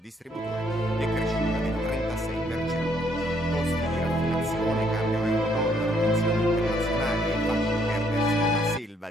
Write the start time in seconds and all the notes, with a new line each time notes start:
0.30 A1 A2 E4 A4 C5
0.67 F4
1.04 E4 E5
1.41 D4
1.76 E4 A4 C5
2.11 B4
2.45 E1 E2 E4 B4
2.82 D4
3.14 E5
3.52 D5
3.83 E4 G#4 C5
4.20 B4
4.51 A1 A2 A4 C5
5.20 E4 C5
5.58 D4
5.92 E4 C5
6.29 F4
6.63 E4 B4 D5
7.36 D4 E5
8.12 D4 B4 D5 G#5